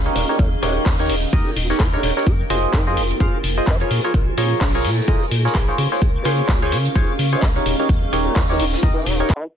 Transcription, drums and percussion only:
0.06 closed hi-hat soft
0.16 open hi-hat loud
0.16 tambourine medium
0.39 kick loud
0.39 tambourine medium
0.63 open hi-hat loud
0.63 tambourine medium
0.86 kick loud
0.86 snare loud
0.86 clap loud
0.86 open hi-hat medium
1.10 snare medium
1.10 open hi-hat loud
1.10 tambourine medium
1.33 kick loud
1.33 tambourine medium
1.56 open hi-hat loud
1.56 tambourine medium
1.70 snare medium
1.79 kick loud
1.79 snare loud
1.79 clap loud
1.79 open hi-hat medium
1.79 tambourine medium
2.03 open hi-hat loud
2.03 tambourine medium
2.17 snare soft
2.27 kick loud
2.27 tambourine medium
2.50 open hi-hat loud
2.50 tambourine medium
2.73 kick loud
2.73 snare loud
2.73 clap loud
2.73 tambourine medium
2.97 open hi-hat loud
2.97 tambourine medium
3.11 closed hi-hat soft
3.20 kick loud
3.20 tambourine medium
3.43 snare soft
3.43 open hi-hat loud
3.43 tambourine medium
3.67 kick loud
3.67 snare loud
3.67 clap loud
3.67 tambourine medium
3.80 closed hi-hat soft
3.91 open hi-hat loud
3.91 tambourine medium
4.14 kick loud
4.14 tambourine medium
4.37 open hi-hat loud
4.37 tambourine medium
4.61 kick loud
4.61 snare loud
4.61 clap loud
4.61 open hi-hat medium
4.84 snare medium
4.84 open hi-hat medium
4.84 tambourine medium
5.08 kick loud
5.08 tambourine medium
5.31 open hi-hat loud
5.31 tambourine medium
5.46 snare medium
5.55 kick loud
5.55 snare loud
5.55 clap loud
5.55 open hi-hat medium
5.55 tambourine medium
5.78 open hi-hat loud
5.78 tambourine medium
5.92 snare soft
6.01 kick loud
6.01 tambourine medium
6.25 open hi-hat loud
6.25 tambourine medium
6.49 kick loud
6.49 snare loud
6.49 clap loud
6.49 tambourine medium
6.72 snare loud
6.72 open hi-hat medium
6.72 tambourine medium
6.85 closed hi-hat soft
6.95 kick loud
6.95 tambourine medium
7.18 snare soft
7.18 open hi-hat loud
7.18 tambourine medium
7.42 kick loud
7.42 snare loud
7.42 clap loud
7.42 tambourine medium
7.56 closed hi-hat soft
7.66 open hi-hat loud
7.66 tambourine medium
7.89 kick loud
7.89 tambourine medium
8.13 open hi-hat loud
8.13 tambourine medium
8.36 kick loud
8.36 snare loud
8.36 clap loud
8.36 open hi-hat medium
8.60 open hi-hat medium
8.60 tambourine medium
8.73 snare loud
8.73 tambourine medium
8.83 kick loud
8.83 tambourine medium
9.06 open hi-hat loud
9.06 tambourine medium
9.29 kick loud
9.29 snare loud
9.29 clap loud
9.29 open hi-hat medium
9.29 tambourine medium

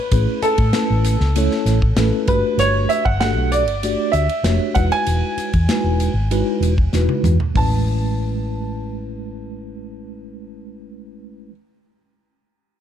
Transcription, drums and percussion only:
0.11 kick medium
0.11 hi-hat pedal medium
0.11 ride medium
0.42 hi-hat pedal medium
0.42 ride medium
0.58 kick medium
0.58 ride medium
0.73 snare medium
0.73 hi-hat pedal medium
0.73 ride medium
1.04 hi-hat pedal medium
1.04 ride medium
1.20 snare soft
1.36 hi-hat pedal medium
1.36 ride medium
1.51 snare soft
1.66 snare soft
1.66 hi-hat pedal medium
1.66 ride soft
1.82 kick medium
1.97 snare loud
1.97 hi-hat pedal medium
1.97 ride medium
2.27 kick medium
2.27 hi-hat pedal medium
2.27 ride soft
2.59 hi-hat pedal medium
2.59 ride medium
2.90 hi-hat pedal medium
2.90 ride soft
3.06 kick medium
3.21 snare medium
3.21 hi-hat pedal medium
3.21 ride medium
3.52 hi-hat pedal medium
3.52 ride medium
3.68 ride medium
3.83 hi-hat pedal medium
3.83 ride medium
4.13 hi-hat pedal medium
4.13 ride soft
4.29 ride medium
4.44 snare medium
4.44 hi-hat pedal medium
4.44 ride medium
4.75 kick medium
4.75 hi-hat pedal medium
4.75 ride medium
4.92 ride soft
5.06 hi-hat pedal medium
5.06 ride medium
5.38 hi-hat pedal medium
5.38 ride medium
5.53 kick medium
5.53 ride medium
5.69 snare medium
5.69 hi-hat pedal medium
5.69 ride medium
6.00 hi-hat pedal medium
6.00 ride medium
6.31 hi-hat pedal medium
6.31 ride medium
6.63 hi-hat pedal medium
6.63 ride medium
6.78 kick medium
6.93 snare soft
6.93 hi-hat pedal medium
7.09 high tom soft
7.24 hi-hat pedal medium
7.24 mid tom medium
7.40 floor tom medium
7.55 kick medium
7.55 floor tom medium
7.55 open hi-hat medium

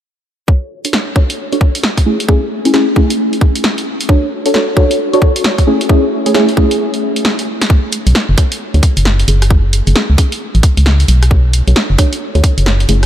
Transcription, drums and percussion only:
0.48 kick loud
0.85 closed hi-hat medium
0.93 snare loud
1.16 kick medium
1.30 closed hi-hat medium
1.53 closed hi-hat soft
1.61 kick medium
1.75 closed hi-hat medium
1.83 snare loud
1.98 kick medium
1.98 closed hi-hat soft
2.20 closed hi-hat medium
2.29 kick loud
2.65 closed hi-hat medium
2.74 snare loud
2.96 kick medium
3.10 closed hi-hat medium
3.33 closed hi-hat soft
3.41 kick loud
3.55 closed hi-hat medium
3.64 snare loud
3.78 closed hi-hat soft
4.01 closed hi-hat medium
4.09 kick loud
4.46 closed hi-hat medium
4.54 snare loud
4.77 kick loud
4.91 closed hi-hat medium
5.13 closed hi-hat soft
5.22 kick loud
5.36 closed hi-hat medium
5.44 snare loud
5.58 kick medium
5.58 closed hi-hat soft
5.81 closed hi-hat medium
5.89 kick loud
6.26 closed hi-hat medium
6.35 snare loud
6.49 closed hi-hat soft
6.57 kick loud
6.71 closed hi-hat medium
6.94 closed hi-hat soft
7.16 closed hi-hat medium
7.25 snare loud
7.39 closed hi-hat soft
7.62 snare medium
7.62 closed hi-hat medium
7.70 kick loud
7.92 open hi-hat loud
8.07 closed hi-hat medium
8.15 snare loud
8.38 kick loud
8.38 cross-stick medium
8.38 open hi-hat loud
8.52 closed hi-hat medium
8.74 closed hi-hat soft
8.83 kick medium
8.83 open hi-hat loud
8.97 closed hi-hat medium
9.05 snare loud
9.20 closed hi-hat medium
9.28 open hi-hat loud
9.42 cross-stick medium
9.42 closed hi-hat medium
9.50 kick loud
9.73 open hi-hat loud
9.87 closed hi-hat medium
9.96 snare loud
10.18 kick loud
10.18 open hi-hat loud
10.32 closed hi-hat medium
10.55 closed hi-hat soft
10.63 kick loud
10.63 open hi-hat loud
10.77 closed hi-hat medium
10.86 snare loud
11.00 closed hi-hat soft
11.08 open hi-hat loud
11.23 cross-stick medium
11.23 closed hi-hat medium
11.31 kick loud
11.53 open hi-hat loud
11.68 closed hi-hat medium
11.76 snare loud
11.98 kick loud
11.98 cross-stick soft
11.98 open hi-hat loud
12.13 closed hi-hat medium
12.35 closed hi-hat soft
12.44 kick loud
12.44 open hi-hat medium
12.58 closed hi-hat medium
12.66 snare loud
12.80 closed hi-hat soft
12.89 open hi-hat medium
13.03 cross-stick medium
13.03 closed hi-hat medium

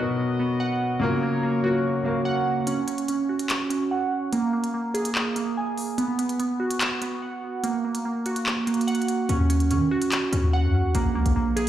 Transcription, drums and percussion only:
2.67 closed hi-hat medium
2.88 closed hi-hat medium
2.98 closed hi-hat medium
3.08 closed hi-hat medium
3.39 closed hi-hat medium
3.50 clap loud
3.50 closed hi-hat medium
3.70 closed hi-hat medium
4.33 closed hi-hat medium
4.64 closed hi-hat medium
4.95 closed hi-hat medium
5.05 closed hi-hat medium
5.15 clap loud
5.36 closed hi-hat medium
5.78 open hi-hat medium
5.98 closed hi-hat medium
6.19 closed hi-hat medium
6.29 closed hi-hat medium
6.40 closed hi-hat medium
6.71 closed hi-hat medium
6.81 clap loud
6.81 closed hi-hat medium
7.02 closed hi-hat medium
7.64 closed hi-hat medium
7.95 closed hi-hat medium
8.26 closed hi-hat medium
8.36 closed hi-hat medium
8.46 clap loud
8.67 closed hi-hat medium
8.74 closed hi-hat medium
8.81 closed hi-hat medium
8.88 closed hi-hat medium
8.95 closed hi-hat medium
9.02 closed hi-hat medium
9.08 closed hi-hat medium
9.29 closed hi-hat medium
9.50 closed hi-hat medium
9.60 closed hi-hat medium
9.71 closed hi-hat medium
10.02 closed hi-hat medium
10.12 clap loud
10.12 closed hi-hat medium
10.33 closed hi-hat medium
10.95 closed hi-hat medium
11.26 closed hi-hat medium
11.57 closed hi-hat medium

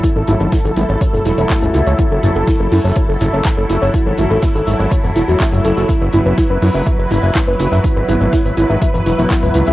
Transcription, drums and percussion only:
0.04 kick loud
0.04 closed hi-hat medium
0.04 shaker medium
0.16 shaker soft
0.27 closed hi-hat medium
0.27 mid tom medium
0.27 open hi-hat loud
0.40 shaker medium
0.52 kick loud
0.52 snare loud
0.52 closed hi-hat medium
0.52 shaker medium
0.65 closed hi-hat soft
0.65 shaker soft
0.76 closed hi-hat medium
0.76 open hi-hat loud
0.89 shaker medium
1.01 kick loud
1.01 closed hi-hat medium
1.01 shaker medium
1.13 closed hi-hat soft
1.13 mid tom medium
1.13 shaker soft
1.25 snare soft
1.25 closed hi-hat medium
1.25 open hi-hat loud
1.38 closed hi-hat soft
1.38 shaker medium
1.50 kick loud
1.50 snare loud
1.50 clap loud
1.50 closed hi-hat medium
1.50 shaker medium
1.62 closed hi-hat soft
1.62 mid tom medium
1.62 shaker soft
1.74 closed hi-hat medium
1.74 open hi-hat loud
1.86 closed hi-hat soft
1.86 shaker medium
1.99 kick loud
1.99 closed hi-hat medium
1.99 shaker soft
2.11 shaker soft
2.23 closed hi-hat medium
2.23 mid tom medium
2.23 open hi-hat loud
2.35 shaker medium
2.47 kick loud
2.47 snare loud
2.47 closed hi-hat medium
2.47 shaker medium
2.60 shaker soft
2.72 open hi-hat medium
2.72 open hi-hat loud
2.84 shaker medium
2.96 kick loud
2.96 closed hi-hat medium
2.96 shaker medium
3.09 shaker soft
3.20 snare soft
3.20 closed hi-hat medium
3.20 mid tom medium
3.20 open hi-hat loud
3.33 shaker medium
3.45 kick loud
3.45 snare loud
3.45 clap loud
3.45 closed hi-hat medium
3.45 shaker medium
3.57 shaker soft
3.69 snare soft
3.69 closed hi-hat medium
3.69 open hi-hat loud
3.82 snare soft
3.82 mid tom medium
3.82 shaker medium
3.94 kick loud
3.94 closed hi-hat medium
3.94 shaker medium
4.06 shaker soft
4.18 closed hi-hat medium
4.18 mid tom medium
4.18 open hi-hat loud
4.31 shaker medium
4.42 kick loud
4.42 snare loud
4.42 closed hi-hat medium
4.42 shaker medium
4.55 closed hi-hat soft
4.55 shaker soft
4.67 closed hi-hat medium
4.67 open hi-hat loud
4.79 shaker medium
4.91 kick loud
4.91 closed hi-hat medium
4.91 shaker medium
5.04 closed hi-hat soft
5.04 mid tom medium
5.04 shaker soft
5.15 snare soft
5.15 closed hi-hat medium
5.15 open hi-hat loud
5.28 closed hi-hat soft
5.28 shaker medium
5.40 kick loud
5.40 snare loud
5.40 clap loud
5.40 closed hi-hat medium
5.40 shaker medium
5.52 closed hi-hat soft
5.52 mid tom medium
5.52 shaker soft
5.65 closed hi-hat medium
5.65 open hi-hat loud
5.77 closed hi-hat soft
5.77 shaker medium
5.89 kick loud
5.89 closed hi-hat medium
5.89 shaker soft
6.01 shaker soft
6.13 closed hi-hat medium
6.13 mid tom medium
6.13 open hi-hat loud
6.26 shaker medium
6.38 kick loud
6.38 snare loud
6.38 closed hi-hat medium
6.38 shaker medium
6.50 shaker soft
6.62 open hi-hat loud
6.62 open hi-hat medium
6.75 shaker medium
6.87 kick loud
6.87 closed hi-hat medium
6.87 shaker medium
6.99 shaker soft
7.11 snare soft
7.11 closed hi-hat medium
7.11 mid tom medium
7.11 open hi-hat loud
7.23 shaker medium
7.35 kick loud
7.35 snare loud
7.35 clap loud
7.35 closed hi-hat medium
7.35 shaker medium
7.48 shaker soft
7.59 snare soft
7.59 closed hi-hat medium
7.59 open hi-hat loud
7.72 snare soft
7.72 mid tom medium
7.72 shaker medium
7.84 kick loud
7.84 closed hi-hat medium
7.84 shaker medium
7.97 shaker soft
8.09 closed hi-hat medium
8.09 mid tom medium
8.09 open hi-hat loud
8.21 shaker medium
8.33 kick loud
8.33 snare loud
8.33 closed hi-hat medium
8.33 shaker medium
8.45 closed hi-hat soft
8.45 shaker soft
8.57 closed hi-hat medium
8.57 open hi-hat loud
8.70 shaker medium
8.82 kick loud
8.82 closed hi-hat medium
8.82 shaker medium
8.94 closed hi-hat soft
8.94 mid tom medium
8.94 shaker soft
9.06 snare soft
9.06 closed hi-hat medium
9.06 open hi-hat loud
9.18 closed hi-hat soft
9.18 shaker medium
9.30 kick loud
9.30 snare loud
9.30 clap loud
9.30 closed hi-hat medium
9.30 shaker medium
9.42 closed hi-hat soft
9.42 mid tom medium
9.42 shaker soft
9.54 closed hi-hat medium
9.54 open hi-hat loud
9.67 closed hi-hat soft
9.67 shaker medium

